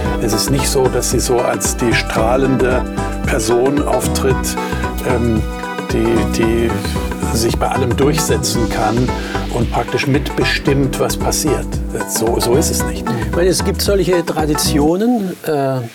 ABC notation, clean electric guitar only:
X:1
M:4/4
L:1/16
Q:"Swing 16ths" 1/4=113
K:Em
V:1 name="Clean electric guitar"
[GB] z [EG] z [EA] z [EG] z3 [GB] z2 [FA] [EG] z | [GB] z [EG] z [EA] z [EG] z3 [GB] z2 [FA] [^DF] z | [FB] z [FA] z [FB] z [FA] z3 [GB] z2 [FA] [^DF] z | [FB] z [FA] z [FB] z [FA] z3 [GB] z2 [FA] [GB] z |
[GB] z [EG] z [EA] z [EG] z3 [GB] z2 [FA] [EG] z | [GB] z [EG] z [EA] z [EG] z3 [GB] z2 [FA] [^DF] z | [FB] z [FA] z [FB] z [FA] z3 [GB] z2 [FA] [^DF] z |]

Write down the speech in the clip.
es ist nicht so, dass sie so als die strahlende Person auftritt, ähm, die, die sich bei allem durchsetzen kann und praktisch mitbestimmt, was passiert. So, so ist es nicht. Weil es gibt solche Traditionen, äh,